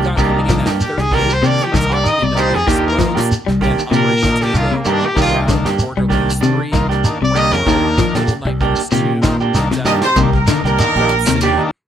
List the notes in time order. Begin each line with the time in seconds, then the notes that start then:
Already playing: C2
0.03 shekere
0.15 C2 D#3 A#3 D4 G4, muted clean electric guitar stroke, kick, snare, closed hi-hat, shekere
0.49 F3, kick, snare, closed hi-hat, shekere
0.66 G2 A#3 D4 G4, snare, shekere
0.80 G4, muted fingered electric bass stroke, closed hi-hat, shekere
0.98 C2 G3 G#4, snare
1.11 D#3 A#3 D4 G4 A#4, kick, snare, open hi-hat, shekere
1.30 C5, shekere
1.42 C3 D#3 A#3 D4 G4, closed hi-hat, shekere
1.46 D5
1.64 G4
1.71 C2 D#3 A#3 D4, kick, snare, closed hi-hat, shekere
1.76 A#4
1.90 A#3 D4 G4 D5, closed hi-hat, shekere
2.03 D#3 A#3 D#4, closed hi-hat, shekere
2.08 D#5
2.22 C2 C3 D5
2.35 D#3 A#3 D4 D#4 G4, snare, closed hi-hat, shekere
2.39 C5
2.54 F2 G#4, shekere
2.66 D#2 D#3 A#3 D4 F4 G4, kick, closed hi-hat, shekere
2.88 A#4
2.99 F3, kick, snare, closed hi-hat, shekere
3.15 A#2 A#3 D4 G4, snare, closed hi-hat, shekere
3.31 muted fingered electric bass stroke, closed hi-hat, shekere
3.47 C2 G3, snare
3.61 D#3 A#3 D4 G4, kick, open hi-hat, shekere
3.79 muted fingered electric bass stroke, closed hi-hat, shekere
3.91 A#2 C3 D#3 A#3 D4 G4, closed hi-hat, shekere
3.95 A#4
4.22 D#3 A#3 D4, kick, snare, closed hi-hat, shekere
4.41 A#3 D4 G4, snare, shekere
4.53 C2 D#3 A#3 D4 F4, closed hi-hat, shekere
4.71 C3 A#3
4.84 G2 D#3 A#3 D4 G4, closed hi-hat, shekere
4.89 D4
5.03 G4, shekere
5.16 C2 D#3 A#3 D4 G4, kick, closed hi-hat, shekere
5.21 F4
5.48 D3, kick, snare, closed hi-hat, shekere
5.65 G2 A#3 D4 G4, snare, shekere
5.79 muted fingered electric bass stroke, closed hi-hat, shekere
5.97 C2 G3
6.09 D#3 A#3 D4 G4, kick, snare, open hi-hat, shekere
6.30 shekere
6.41 C3 D#3 D4, muted clean electric guitar stroke, closed hi-hat, shekere
6.72 C2 D#3 A#3 F4, kick, snare, closed hi-hat, shekere
6.89 A#3 D4 G4, snare, closed hi-hat, shekere
7.04 D#3 A#3 D4, closed hi-hat, shekere
7.22 C2 C3 D5
7.34 D#3 A#3 D4 G4 D#5, closed hi-hat, shekere
7.52 F2 A#4, snare, shekere
7.65 D#2 D#3 A#3 D4 G4, kick, closed hi-hat, shekere
7.98 F3, kick, snare, closed hi-hat, shekere
8.15 A#2 A#3 D4 G4, snare, closed hi-hat, shekere
8.28 muted fingered electric bass stroke, closed hi-hat, shekere
8.45 C2 G3
8.60 A#3 D4 G4, kick, closed hi-hat, shekere
8.76 closed hi-hat, shekere
8.91 A#2 C3 D#3 A#3 G4, muted clean electric guitar stroke, closed hi-hat, shekere
9.22 D#3 A#3 C4, kick, snare, closed hi-hat, shekere
9.40 A#3 D4 G4, shekere
9.54 C2 D#3 A#3 D4, snare, shekere
9.71 C3, snare
9.84 G2 D#3 A#3 D4 G4 D#5, snare, shekere
10.01 C5, snare, shekere
10.16 C2 C3 D#3 A#3 D4 G4, muted clean electric guitar stroke, kick, ride bell, shekere
10.33 A#4, kick
10.47 D3 D#3 A#3 D4, snare, ride bell, shekere
10.64 C2 A#3 D4 G4 A#4, snare, shekere
10.78 D#3 A#3 D4, ride bell, shekere
10.96 A#1 A#3 D4 G4
11.09 ride bell, shekere
11.26 D#2 C3, snare, ride bell, shekere
11.41 D#3 A#3 D4 G4, ride bell, shekere
11.57 D#3 A#3 D4